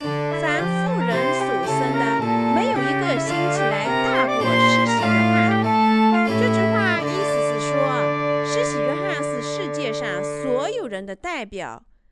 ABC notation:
X:1
M:3/4
L:1/16
Q:1/4=99
K:Dm
V:1 name="Violin"
d2 e f g2 a b c'2 g2 | a2 b2 a4 g2 f e | f2 g a b2 c' d' c'3 b | f3 g a3 f e4 |
d12- | d12 |]
V:2 name="Trumpet"
D2 E F G2 A B c2 G2 | A2 B2 A4 G2 F E | F2 G A B2 c d c3 B | F3 G A3 F E4 |
d12- | d12 |]
V:3 name="Harpsichord"
D8 [EG]4 | [A,EG]12 | [A,DF]8 [DG]4 | [A,DF]8 [A,^CG]4 |
[D,A,DFd]12- | [D,A,DFd]12 |]
V:4 name="Harpsichord" clef=bass
D,4 F,4 C,4 | ^C,4 B,,4 C,4 | D,4 C,4 B,,4 | A,,4 A,4 A,,4 |
z12 | z12 |]
V:5 name="Cello" clef=bass
D,4 F,4 C,4 | ^C,4 B,,4 C,4 | D,4 C,4 B,,4 | A,,4 A,4 A,,4 |
D,12- | D,12 |]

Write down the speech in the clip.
凡妇人所生的，没有一个兴起来大过施洗约翰。这句话意思是说。施洗约翰是世界上所有人的代表，